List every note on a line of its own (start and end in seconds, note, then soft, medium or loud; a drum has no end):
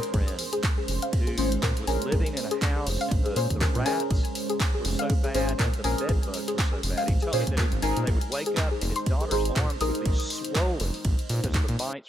0.00 0.10 G#3 medium
0.00 1.35 C#4 medium
0.00 1.35 G#4 medium
0.00 1.35 A#4 loud
0.00 8.03 C5 medium
0.00 closed hi-hat medium
0.14 0.24 A#1 loud
0.14 11.93 G#3 medium
0.14 8.03 C#4 medium
0.14 0.20 G#4 medium
0.14 kick loud
0.14 ride medium
0.28 closed hi-hat medium
0.39 open hi-hat loud
0.53 0.56 G#4 loud
0.53 closed hi-hat medium
0.63 kick loud
0.63 clap loud
0.63 ride medium
0.78 0.80 G#4 medium
0.88 0.99 F1 medium
0.88 open hi-hat loud
1.02 1.05 F5 loud
1.02 closed hi-hat medium
1.13 kick loud
1.13 ride medium
1.27 1.32 G#4 medium
1.27 closed hi-hat soft
1.37 1.57 G#1 loud
1.37 1.49 C#4 medium
1.37 1.49 G#4 medium
1.37 1.49 C5 loud
1.37 open hi-hat loud
1.52 closed hi-hat medium
1.63 1.73 A#2 medium
1.63 1.72 A#4 medium
1.63 kick loud
1.63 clap loud
1.63 ride medium
1.77 closed hi-hat medium
1.87 1.98 A#1 loud
1.87 3.33 C#4 medium
1.87 3.34 G#4 medium
1.87 3.34 A#4 loud
1.87 1.94 G#5 loud
1.87 open hi-hat loud
2.02 closed hi-hat medium
2.12 2.23 A#1 loud
2.12 2.19 G#4 medium
2.12 kick loud
2.12 ride medium
2.26 closed hi-hat medium
2.37 open hi-hat loud
2.51 2.54 G#4 loud
2.51 closed hi-hat medium
2.62 kick loud
2.62 clap loud
2.62 ride medium
2.76 2.79 G#4 medium
2.87 2.97 F1 medium
2.87 open hi-hat loud
3.01 3.04 F5 loud
3.01 open hi-hat medium
3.11 3.22 A#1 medium
3.11 kick loud
3.11 ride medium
3.26 3.30 G#4 medium
3.26 closed hi-hat soft
3.36 3.47 A#2 loud
3.36 3.47 C#4 medium
3.36 3.47 G#4 medium
3.36 3.48 C5 medium
3.36 open hi-hat loud
3.50 3.68 D#2 medium
3.50 kick medium
3.50 closed hi-hat medium
3.61 3.70 A#4 medium
3.61 kick loud
3.61 clap loud
3.61 ride medium
3.75 3.83 A#2 medium
3.75 closed hi-hat medium
3.85 5.32 C#4 medium
3.85 5.32 G#4 medium
3.85 5.32 A#4 loud
3.85 3.92 G#5 loud
3.85 open hi-hat loud
4.00 closed hi-hat medium
4.10 4.21 A#1 loud
4.10 4.17 G#4 medium
4.10 kick loud
4.10 ride medium
4.25 closed hi-hat medium
4.35 open hi-hat loud
4.49 4.52 G#4 loud
4.49 closed hi-hat medium
4.60 kick loud
4.60 clap loud
4.60 ride medium
4.74 4.77 G#4 medium
4.85 4.95 F1 medium
4.85 open hi-hat loud
4.99 5.02 F5 loud
4.99 closed hi-hat medium
5.10 kick loud
5.10 ride medium
5.24 5.29 G#4 medium
5.24 closed hi-hat soft
5.34 5.54 G#1 loud
5.34 5.46 C#4 medium
5.34 5.46 G#4 medium
5.34 5.46 C5 medium
5.34 open hi-hat loud
5.49 closed hi-hat medium
5.59 5.70 A#2 medium
5.59 5.69 A#4 medium
5.59 kick loud
5.59 clap loud
5.59 ride medium
5.74 closed hi-hat medium
5.83 5.95 A#1 loud
5.83 7.30 C#4 medium
5.83 7.30 G#4 medium
5.83 7.31 A#4 loud
5.83 5.90 G#5 loud
5.83 open hi-hat loud
5.98 closed hi-hat medium
6.09 6.19 A#1 loud
6.09 6.15 G#4 medium
6.09 kick loud
6.09 ride medium
6.23 closed hi-hat medium
6.34 open hi-hat loud
6.48 6.51 G#4 loud
6.48 closed hi-hat medium
6.58 kick loud
6.58 clap loud
6.58 ride medium
6.73 6.75 G#4 medium
6.83 6.94 F1 medium
6.83 open hi-hat loud
6.97 7.00 F5 loud
6.97 open hi-hat medium
7.08 7.19 A#1 medium
7.08 kick loud
7.08 ride medium
7.22 7.27 G#4 medium
7.22 closed hi-hat soft
7.33 7.43 A#2 loud
7.33 7.44 C#4 medium
7.33 7.44 G#4 medium
7.33 7.44 C5 medium
7.33 open hi-hat loud
7.47 7.64 D#2 medium
7.47 kick medium
7.47 closed hi-hat medium
7.58 7.67 A#4 medium
7.58 kick loud
7.58 clap loud
7.58 ride medium
7.72 7.80 G#1 medium
7.72 closed hi-hat soft
7.82 7.93 G#1 loud
7.82 9.28 D#4 medium
7.82 9.29 G#4 medium
7.82 9.29 A#4 loud
7.82 7.89 G#5 loud
7.82 open hi-hat loud
7.97 8.05 A#2 medium
7.97 closed hi-hat medium
8.07 8.18 A#1 loud
8.07 11.93 D#4 medium
8.07 8.14 G#4 medium
8.07 11.93 C5 medium
8.07 kick loud
8.07 ride medium
8.21 closed hi-hat medium
8.32 open hi-hat loud
8.46 8.49 G#4 loud
8.46 closed hi-hat medium
8.57 kick loud
8.57 clap loud
8.57 ride medium
8.71 8.74 G#4 medium
8.81 8.92 F1 medium
8.81 open hi-hat loud
8.96 8.99 C6 loud
8.96 closed hi-hat medium
9.06 kick loud
9.06 ride medium
9.21 9.25 G#4 medium
9.21 closed hi-hat soft
9.31 9.50 G#1 loud
9.31 9.42 D#4 medium
9.31 9.42 G#4 medium
9.31 9.43 C5 loud
9.31 open hi-hat loud
9.45 closed hi-hat medium
9.56 9.67 A#2 medium
9.56 9.65 C5 medium
9.56 kick loud
9.56 clap loud
9.56 ride medium
9.70 closed hi-hat medium
9.80 9.91 A#1 loud
9.80 10.30 D#4 medium
9.80 10.30 G#4 medium
9.80 10.30 A#4 loud
9.80 9.87 D#6 loud
9.80 open hi-hat loud
9.95 closed hi-hat medium
10.05 10.16 A#1 loud
10.05 kick loud
10.05 ride medium
10.20 closed hi-hat medium
10.30 open hi-hat loud
10.45 closed hi-hat medium
10.55 kick loud
10.55 clap loud
10.55 ride medium
10.80 10.90 F1 medium
10.80 open hi-hat loud
10.94 open hi-hat medium
11.05 11.15 A#1 medium
11.05 kick loud
11.05 ride medium
11.19 closed hi-hat soft
11.29 11.40 A#2 loud
11.29 open hi-hat loud
11.44 11.61 D#2 medium
11.44 kick medium
11.44 closed hi-hat medium
11.54 kick loud
11.54 clap loud
11.54 ride medium
11.69 11.76 A#2 medium
11.69 closed hi-hat medium
11.79 open hi-hat loud